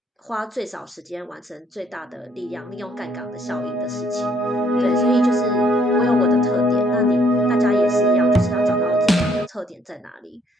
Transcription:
1.48 ambient pad B3 G#4 D#5
8.24 ambient pad A#3 G4
8.35 low conga
9.08 snare
9.20 high conga

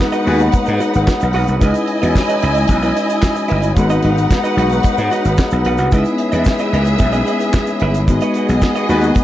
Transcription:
Already playing: tine electric piano G#3 B3 D#4 F#4 B4, string section D#4 B4 F#5, glass harmonica G#4 F#5 B5 D#6
0.00 kick, snare, clap
0.12 clean electric guitar F#4 B4 D#5, closed hi-hat, shaker
0.25 slap bass D#2, tine electric piano G#3 B3 D#4 F#4 B4, clean electric guitar F#4 B4 F#5, horn section F#4 G#4 B4, open hi-hat
0.39 tine electric piano G#3 A#3 D#4 F#4 C#5, muted clean electric guitar stroke, closed hi-hat, shaker
0.47 tine electric piano B3
0.52 kick, closed hi-hat, shaker
0.66 slap bass G#2, muted clean electric guitar stroke, closed hi-hat, shaker
0.80 clean electric guitar F#4 B4 D#5, closed hi-hat, shaker
0.93 slap bass G#1, muted clean electric guitar stroke, closed hi-hat, shaker
1.07 muted clean electric guitar stroke, kick, snare, clap, shaker
1.20 slap bass B1, muted clean electric guitar stroke, closed hi-hat, shaker
1.33 slap bass B1, clean electric guitar F#4 B4 F#5, open hi-hat
1.47 slap bass C2, clean electric guitar F#4 B4 F#5, closed hi-hat, shaker
1.60 slap bass C#2, tine electric piano G#3 C#4 D#4 E4 B4, string section E4 D#5 G#5, clean electric guitar E4 B4 D#5, glass harmonica C#5 D#5, kick, closed hi-hat, shaker
1.74 muted clean electric guitar stroke, closed hi-hat, shaker
1.87 muted clean electric guitar stroke, closed hi-hat
2.01 slap bass E2, tine electric piano G#3 C#4 D#4 E4 F#4, clean electric guitar E4 B4 D#5, closed hi-hat, shaker
2.15 muted clean electric guitar stroke, kick, snare, clap, shaker
2.28 tine electric piano G#3 C#4 D#4 E4 C#5, clean electric guitar E4 B4 D#5, closed hi-hat, shaker
2.42 slap bass C#2, clean electric guitar E4 B4 E5, closed hi-hat
2.54 muted clean electric guitar stroke, closed hi-hat, shaker
2.68 slap bass B1, muted clean electric guitar stroke, kick, closed hi-hat, shaker
2.83 clean electric guitar E4 B4 D#5, closed hi-hat, shaker
2.96 clean electric guitar E4 B4 D#5, closed hi-hat, shaker
3.09 muted clean electric guitar stroke, closed hi-hat, shaker
3.22 kick, snare, clap, shaker
3.35 muted clean electric guitar stroke, closed hi-hat, shaker
3.48 slap bass G1, clean electric guitar E4 B4 E5, closed hi-hat
3.62 muted clean electric guitar stroke, closed hi-hat, shaker
3.76 slap bass G#1, tine electric piano G#3 B3 D#4 F#4 A4, string section D#4 B4 F#5, glass harmonica G#4 F#5, muted clean electric guitar stroke, kick, closed hi-hat, shaker
3.85 tine electric piano B4
3.89 clean electric guitar F#4 B4 D#5, closed hi-hat, shaker
4.03 slap bass G#1, clean electric guitar F#4 B4 D#5, closed hi-hat
4.17 muted clean electric guitar stroke, closed hi-hat, shaker
4.31 muted clean electric guitar stroke, kick, snare, clap, shaker
4.44 clean electric guitar F#4 B4 D#5, closed hi-hat, shaker
4.57 slap bass B1, tine electric piano G#3 B3 D#4 F#4 C#5, clean electric guitar F#4 B4 F#5, closed hi-hat
4.70 tine electric piano G#3 B3 D#4 F#4 B4, muted clean electric guitar stroke, closed hi-hat, shaker
4.83 kick, closed hi-hat, shaker
4.97 slap bass G#2, muted clean electric guitar stroke, closed hi-hat, shaker
5.11 clean electric guitar F#4 B4 D#5, closed hi-hat, shaker
5.25 slap bass G#1, muted clean electric guitar stroke, closed hi-hat, shaker
5.38 tine electric piano B4, muted clean electric guitar stroke, kick, snare, clap, shaker
5.51 slap bass B1, muted clean electric guitar stroke, closed hi-hat, shaker
5.65 slap bass B1, clean electric guitar F#4 B4 F#5, closed hi-hat
5.78 slap bass C2, clean electric guitar F#4 B4 F#5, closed hi-hat, shaker
5.92 slap bass C#2, tine electric piano G#3 C#4 D#4 E4 B4, string section B3 G#4 E5, clean electric guitar E4 B4 D#5, glass harmonica C#5 E5 B5, kick, closed hi-hat, shaker
6.05 muted clean electric guitar stroke, closed hi-hat, shaker
6.18 muted clean electric guitar stroke, closed hi-hat
6.32 slap bass E2, tine electric piano G#3 C#4 D#4 E4 B4, clean electric guitar E4 B4 D#5, closed hi-hat, shaker
6.44 kick, snare, clap, shaker
6.58 tine electric piano G#3 B3 C#4 E4, clean electric guitar E4 B4 D#5, closed hi-hat, shaker
6.62 tine electric piano B4
6.73 slap bass C#2, clean electric guitar E4 B4 E5, closed hi-hat
6.85 muted clean electric guitar stroke, closed hi-hat, shaker
6.98 slap bass B1, muted clean electric guitar stroke, kick, closed hi-hat, shaker
7.12 clean electric guitar E4 B4 D#5, closed hi-hat, shaker
7.26 clean electric guitar E4 B4 D#5, closed hi-hat, shaker
7.40 muted clean electric guitar stroke, closed hi-hat, shaker
7.53 kick, snare, clap, shaker
7.67 muted clean electric guitar stroke, closed hi-hat, shaker
7.80 slap bass G1, clean electric guitar E4 B4 E5, closed hi-hat
7.94 muted clean electric guitar stroke, closed hi-hat, shaker
8.08 slap bass G#1, tine electric piano G#3 B3 D#4 F#4 B4, string section B3 G#4 D#5, glass harmonica G#4 F#5, muted clean electric guitar stroke, kick, closed hi-hat, shaker
8.21 clean electric guitar F#4 B4 D#5, closed hi-hat, shaker
8.34 clean electric guitar F#4 B4 D#5, closed hi-hat, shaker
8.49 slap bass B1, muted clean electric guitar stroke, closed hi-hat, shaker
8.61 muted clean electric guitar stroke, kick, snare, clap, shaker
8.75 clean electric guitar F#4 B4 D#5, closed hi-hat, shaker
8.89 slap bass D#2, tine electric piano G#3 B3 D#4 F#4 B4, clean electric guitar F#4 B4 F#5, horn section F#4 G#4 B4, open hi-hat, shaker
9.01 tine electric piano G#3 B3 D#4 F#4 B4, muted clean electric guitar stroke, closed hi-hat, shaker
9.15 kick, closed hi-hat, shaker

